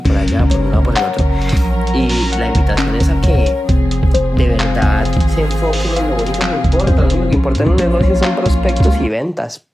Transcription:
0.05 808-style bass F#1, string section F#3 C#4 A#4, tine electric piano C#4, kick, closed hi-hat, crash
0.28 808-style bass F#2, closed hi-hat
0.39 808-style bass F#1, kick
0.51 808-style bass F#1, tine electric piano C#5, closed hi-hat
0.74 808-style bass F#1, kick
0.96 tine electric piano F#5, clap, closed hi-hat
1.19 808-style bass F#1, kick, closed hi-hat
1.42 closed hi-hat
1.49 808-style bass A#1, kick, closed hi-hat
1.57 closed hi-hat
1.87 closed hi-hat
2.09 open hi-hat
2.32 tine electric piano F#5, closed hi-hat
2.55 808-style bass F#1, kick, closed hi-hat
2.78 tine electric piano C#4, clap, closed hi-hat
3.00 808-style bass F#1, kick, closed hi-hat
3.24 808-style bass F#1, tine electric piano C#5, kick, closed hi-hat
3.35 kick
3.46 closed hi-hat
3.69 808-style bass F1, string section F3 C4 G#4, tine electric piano C4, kick, closed hi-hat
3.91 closed hi-hat
4.03 808-style bass F1, kick
4.14 808-style bass F1, tine electric piano C5, closed hi-hat
4.37 808-style bass F1, kick
4.60 tine electric piano F5, clap, closed hi-hat
4.82 808-style bass F1, kick, closed hi-hat
5.05 closed hi-hat
5.13 808-style bass G#1, kick, closed hi-hat
5.20 closed hi-hat
5.51 closed hi-hat
5.73 open hi-hat
5.96 tine electric piano F5, closed hi-hat
6.19 808-style bass F#1, closed hi-hat
6.27 closed hi-hat
6.34 closed hi-hat
6.41 tine electric piano C4, clap, closed hi-hat
6.64 808-style bass F1, kick, closed hi-hat
6.72 closed hi-hat
6.80 closed hi-hat
6.87 808-style bass F2, tine electric piano C5, kick, closed hi-hat
6.99 808-style bass F1, kick
7.10 closed hi-hat
7.33 808-style bass A#1, string section A#3 C#4 F4, tine electric piano C#4, kick, closed hi-hat
7.55 808-style bass A#2, closed hi-hat
7.67 808-style bass A#1, kick
7.78 808-style bass A#1, tine electric piano C#5, closed hi-hat
8.01 808-style bass A#1, kick
8.23 tine electric piano F5, clap, closed hi-hat
8.46 808-style bass A#1, kick, closed hi-hat
8.69 closed hi-hat
8.76 808-style bass C#2, kick, closed hi-hat
8.84 closed hi-hat

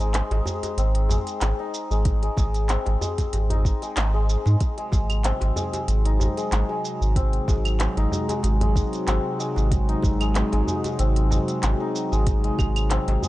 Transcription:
Already playing: sub bass G#1, santur C4 D#4
0.00 santur G#3, shaker
0.14 clap, closed hi-hat, shaker
0.31 sub bass G#1, santur G#3, closed hi-hat, djembe slap
0.46 djembe bass, shaker
0.63 closed hi-hat, djembe tone, shaker
0.77 sub bass G#1, santur C4, closed hi-hat, shaker
0.95 closed hi-hat
1.09 santur G#3, djembe tone, djembe bass, shaker
1.27 closed hi-hat, shaker
1.41 sub bass G#1, clap, closed hi-hat, shaker
1.59 santur D#4
1.74 shaker
1.91 sub bass G#1, santur G#3, shaker
2.05 kick, closed hi-hat, shaker
2.23 santur G#3, closed hi-hat
2.37 sub bass G#1, kick, djembe slap, djembe tone, shaker
2.54 closed hi-hat, shaker
2.69 santur C4, clap, closed hi-hat, shaker
2.86 sub bass G#1, closed hi-hat, djembe slap
3.01 santur G#3, djembe bass, shaker
3.18 kick, closed hi-hat, djembe tone, shaker
3.33 sub bass G#1, closed hi-hat, djembe tone, shaker
3.50 santur D#4, closed hi-hat, djembe bass
3.65 kick, shaker
3.82 santur G#3, closed hi-hat, shaker
3.97 sub bass G#1, clap, closed hi-hat, shaker
4.14 santur G#3
4.30 shaker
4.46 sub bass G#2, djembe slap, shaker
4.60 analog synth pad C3 F#3 G#3 D#4 F#4, kick, closed hi-hat, shaker
4.78 santur G#3, closed hi-hat
4.92 sub bass G#1, kick, djembe slap, djembe tone, shaker
5.10 closed hi-hat, djembe tone, claves, shaker
5.24 santur C4, clap, closed hi-hat, shaker
5.41 sub bass G#1, closed hi-hat, djembe slap
5.56 santur G#3, djembe bass, shaker
5.73 closed hi-hat, djembe tone, shaker
5.88 sub bass G#1, closed hi-hat, shaker
6.05 santur D#4, closed hi-hat
6.20 djembe tone, djembe bass, shaker
6.37 santur G#3, closed hi-hat, shaker
6.52 sub bass G#1, clap, closed hi-hat, shaker
6.69 santur G#3
6.85 shaker
7.01 sub bass G#1, shaker
7.16 santur C4, kick, closed hi-hat, shaker
7.33 closed hi-hat
7.48 sub bass G#1, santur G#3, kick, djembe slap, djembe tone, shaker
7.65 closed hi-hat, claves, shaker
7.80 clap, closed hi-hat, shaker
7.97 sub bass G#1, santur D#4, closed hi-hat, djembe slap
8.12 djembe bass, shaker
8.29 santur G#3, closed hi-hat, djembe tone, shaker
8.43 sub bass G#1, closed hi-hat, djembe tone, shaker
8.61 santur G#3, closed hi-hat, djembe bass
8.76 kick, shaker
8.93 closed hi-hat, shaker
9.07 sub bass G#1, santur C4, clap, closed hi-hat, shaker
9.39 santur G#3, shaker
9.56 sub bass G#1, djembe slap, shaker
9.71 kick, closed hi-hat, shaker
9.88 santur D#4, closed hi-hat
10.03 sub bass G#1, kick, djembe slap, djembe tone, shaker
10.20 santur G#3, closed hi-hat, djembe tone, claves, shaker
10.35 clap, closed hi-hat, shaker
10.52 sub bass G#1, santur G#3, closed hi-hat, djembe slap
10.68 djembe bass, shaker
10.84 closed hi-hat, djembe tone, shaker
10.99 sub bass G#1, santur C4, closed hi-hat, shaker
11.16 closed hi-hat
11.31 santur G#3, djembe tone, djembe bass, shaker
11.48 closed hi-hat, shaker
11.63 sub bass G#1, clap, closed hi-hat, shaker
11.80 santur D#4
11.95 shaker
12.12 sub bass G#1, santur G#3, shaker
12.27 kick, closed hi-hat, shaker
12.44 santur G#3, closed hi-hat
12.58 sub bass G#1, kick, djembe slap, djembe tone, claves, shaker
12.76 closed hi-hat, claves, shaker
12.90 santur C4, clap, closed hi-hat, shaker
13.08 sub bass G#1, closed hi-hat, djembe slap
13.22 santur G#3, djembe bass, shaker

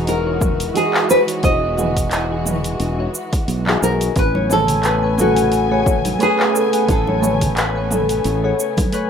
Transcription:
Already playing: fretless electric bass E1, synth keys E3 D#4 F#4 G#4, string section E3 G#3 D#4 F#4
0.07 nylon-string guitar A#4, open hi-hat, cabasa
0.25 synth keys E3 D#4 F#4 C#5
0.41 kick, mid tom, cabasa
0.60 open hi-hat, cabasa
0.74 synth keys E3 D#4 F#4 G#4, nylon-string guitar G#4, open hi-hat, cabasa
0.94 clap
1.10 nylon-string guitar B4, cabasa
1.27 synth keys E3 D#4 F#4 C#5, open hi-hat, cabasa
1.43 fretless electric bass E1, nylon-string guitar D#5, kick, open hi-hat, cabasa
1.76 synth keys E3 D#4 F#4 G#4, mid tom, cabasa
1.97 kick, open hi-hat, cabasa
2.11 clap, open hi-hat, cabasa
2.30 synth keys E3 D#4 F#4 G#4
2.45 mid tom, cabasa
2.64 open hi-hat, cabasa
2.80 fretless electric bass E1, open hi-hat, cabasa
2.98 synth keys E3 D#4 F#4 C#5
3.14 cabasa
3.33 kick, open hi-hat, cabasa
3.48 fretless electric bass B1, open hi-hat, cabasa
3.67 synth keys E3 D#4 F#4 G#4, clap
3.82 fretless electric bass B1, nylon-string guitar A#4, cabasa
4.01 open hi-hat, cabasa
4.16 fretless electric bass A1, string section C#3 A3 B3 G#5, nylon-string guitar B4, kick, open hi-hat, cabasa
4.35 harp C#5, high conga
4.49 synth keys A3 B4 C#5 G#5, nylon-string guitar A4, harp C#5, mid tom, cabasa
4.68 open hi-hat, low conga, cabasa
4.83 harp B4, clap, open hi-hat, cabasa
5.02 synth keys A3 B4 C#5 G#5
5.18 nylon-string guitar F#4, harp A4, mid tom, high conga, cabasa
5.36 open hi-hat, cabasa
5.52 open hi-hat, cabasa
5.70 synth keys A3 G#4 B4 F#5, harp C#5
5.86 harp C#5, kick, mid tom, cabasa
6.05 open hi-hat, high conga, cabasa
6.19 synth keys A3 B4 C#5 G#5, nylon-string guitar G#4, harp B4, open hi-hat, cabasa
6.39 clap
6.55 harp A4, cabasa
6.71 synth keys A3 B4 F#5 G#5, open hi-hat, cabasa
6.88 fretless electric bass A1, nylon-string guitar A4, kick, open hi-hat, cabasa
7.07 harp C#5, high conga
7.21 synth keys A3 B4 C#5 G#5, harp C#5, mid tom, cabasa
7.41 kick, open hi-hat, low conga, cabasa
7.57 harp B4, clap, open hi-hat, cabasa
7.75 synth keys A3 B4 C#5 G#5
7.91 harp A4, mid tom, high conga, cabasa
8.09 open hi-hat, cabasa
8.24 fretless electric bass A1, open hi-hat, cabasa
8.43 synth keys A3 G#4 B4 F#5, harp C#5
8.59 harp C#5, cabasa
8.77 kick, open hi-hat, high conga, cabasa
8.92 synth keys A3 B4 C#5 G#5, harp B4, open hi-hat, cabasa

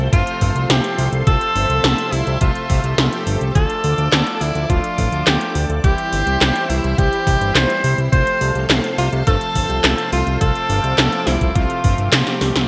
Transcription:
Already playing: string machine A4 C5 C6
0.13 analog synth bass G1, analog polysynth C3 F3 A3 C4 F4, tenor saxophone F4, synth bell F4, kick, closed hi-hat
0.27 closed hi-hat
0.41 analog synth bass G1, kick, open hi-hat
0.55 analog synth bass C2, closed hi-hat
0.70 analog synth bass C2, tenor saxophone G4, synth bell G4, snare, closed hi-hat
0.84 closed hi-hat
0.98 analog synth bass C2, open hi-hat
1.13 analog synth bass C2, closed hi-hat
1.27 analog synth bass C2, analog polysynth C3 F3 A3 C4 F4, tenor saxophone A4, synth bell A4, string machine E5, kick, closed hi-hat
1.41 closed hi-hat
1.56 analog synth bass G1, open hi-hat
1.70 analog synth bass C2, closed hi-hat
1.84 analog synth bass C2, snare, closed hi-hat
1.98 closed hi-hat
2.12 analog synth bass C2, tenor saxophone E4, synth bell E4, open hi-hat
2.27 analog synth bass C2, closed hi-hat
2.41 analog synth bass C2, analog polysynth C3 F3 A3 C4 F4, tenor saxophone F4, synth bell F4, kick, closed hi-hat
2.55 closed hi-hat
2.70 analog synth bass C2, analog polysynth C3 F3 A3 C4 F4, kick, open hi-hat
2.84 analog synth bass C2, closed hi-hat
2.98 analog synth bass C2, snare, closed hi-hat
3.12 analog polysynth C3 F3 A3 C4 G4, closed hi-hat
3.27 analog synth bass G1, open hi-hat
3.41 analog synth bass C2, closed hi-hat
3.55 analog synth bass D2, analog polysynth F3 A3 D4 F4, tenor saxophone A4, synth bell A4, string machine D5 D6, kick, closed hi-hat
3.70 closed hi-hat
3.84 analog synth bass D2, open hi-hat
3.98 analog synth bass D2, closed hi-hat
4.12 analog synth bass D2, snare, clap, closed hi-hat
4.27 closed hi-hat
4.41 analog synth bass D2, tenor saxophone E4, synth bell E4, open hi-hat
4.55 analog synth bass D2, closed hi-hat
4.70 analog synth bass D1, analog polysynth F3 A3 D4 F4, tenor saxophone F4, synth bell F4, kick, closed hi-hat
4.84 closed hi-hat
4.98 analog synth bass A1, kick, open hi-hat
5.12 analog synth bass D2, closed hi-hat
5.27 analog synth bass D2, tenor saxophone G4, synth bell G4, snare, clap, closed hi-hat
5.41 closed hi-hat
5.55 analog synth bass D2, open hi-hat
5.70 analog synth bass D2, closed hi-hat
5.84 analog synth bass C2, analog polysynth E3 G3 C4 E4, tenor saxophone G4, string machine G4 C5 E5 C6, synth bell G4, kick, closed hi-hat
5.98 closed hi-hat
6.13 analog synth bass G1, open hi-hat
6.27 analog synth bass C2, closed hi-hat
6.41 analog synth bass C2, snare, clap, closed hi-hat
6.56 closed hi-hat
6.70 analog synth bass C2, tenor saxophone E4, synth bell E4, open hi-hat
6.84 analog synth bass C2, closed hi-hat
6.98 analog synth bass C2, analog polysynth E3 G3 C4 E4, tenor saxophone G4, synth bell G4, kick, closed hi-hat
7.13 closed hi-hat
7.27 analog synth bass C2, kick, open hi-hat
7.41 analog synth bass G1, closed hi-hat
7.55 analog synth bass C2, tenor saxophone C5, synth bell C5, snare, clap, closed hi-hat
7.70 closed hi-hat
7.84 analog synth bass C2, open hi-hat
7.98 analog synth bass C2, closed hi-hat
8.12 analog synth bass C2, analog polysynth C3 F3 A3 C4 F4, string machine A4 C5 F5, tenor saxophone C5, synth bell C5, kick, closed hi-hat
8.27 closed hi-hat
8.41 analog synth bass C2, open hi-hat
8.55 analog synth bass C2, closed hi-hat
8.70 analog synth bass C2, snare, clap, closed hi-hat
8.84 closed hi-hat
8.98 analog synth bass C2, tenor saxophone F4, synth bell F4, open hi-hat
9.13 analog synth bass C2, closed hi-hat
9.27 analog synth bass G1, analog polysynth C3 F3 A3 C4 F4, tenor saxophone A4, synth bell A4, kick, closed hi-hat
9.41 closed hi-hat
9.55 analog synth bass G1, kick, open hi-hat
9.70 analog synth bass C2, closed hi-hat
9.84 analog synth bass C2, snare, clap, closed hi-hat
9.98 closed hi-hat
10.12 analog synth bass C2, tenor saxophone F4, synth bell F4, open hi-hat
10.27 analog synth bass C2, closed hi-hat
10.41 analog synth bass C2, analog polysynth C3 F3 A3 C4 F4, tenor saxophone A4, synth bell A4, string machine D6, kick, closed hi-hat
10.55 closed hi-hat
10.70 analog synth bass G1, open hi-hat
10.84 analog synth bass C2, closed hi-hat
10.98 analog synth bass C2, snare, clap, closed hi-hat
11.12 closed hi-hat
11.27 analog synth bass C2, tenor saxophone E4, synth bell E4, snare, open hi-hat
11.41 analog synth bass C2, kick, closed hi-hat
11.55 analog synth bass C2, analog polysynth C3 F3 A3 C4 F4, tenor saxophone F4, synth bell F4, kick, closed hi-hat
11.70 closed hi-hat
11.84 analog synth bass G1, analog polysynth C3 F3 A3 C4 F4, kick, open hi-hat
11.98 analog synth bass G1, closed hi-hat
12.12 analog synth bass C2, snare, clap, closed hi-hat
12.27 analog polysynth C3 F3 A3 C4 G4, snare, closed hi-hat
12.41 analog synth bass C2, snare, open hi-hat
12.55 analog synth bass C2, snare, closed hi-hat

